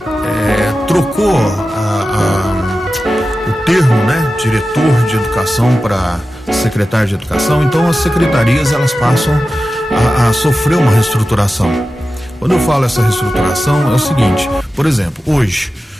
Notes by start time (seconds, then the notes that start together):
0.06 D#4
0.47 A3 C#4 F#4
1.15 D#4
1.33 E3 G#3 C#4
1.58 E4
2.02 F#4
2.18 E3 G#3 C#4
2.44 E4
2.63 F#4
2.87 B4
3.05 A3 C#4 F#4 A4
3.90 A3 C#4 F#4
4.76 B3 D#4 F#4
5.62 B3 D#4 F#4
6.48 A3 C#4 F#4
7.33 A3 C#4 F#4
7.79 G#4
8.20 E3 G#3 C#4 C#5
8.66 B4
9.05 E3 G#3 C#4 A4
9.51 A4
9.91 A3 C#4 F#4
10.78 A3 C#4 F#4
11.63 B3 D#4 F#4
12.50 B3 D#4 F#4
12.96 F#4
13.34 A3 C#4 F#4
13.81 D#4
14.05 C#4
14.20 A3 C#4 F#4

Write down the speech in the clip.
é, trocou a, a, o termo, né, diretor de educação para secretário de educação, então as secretarias elas passam a, a sofrer uma reestruturação. Quando eu falo essa reestruturação, é o seguinte, por exemplo, hoje,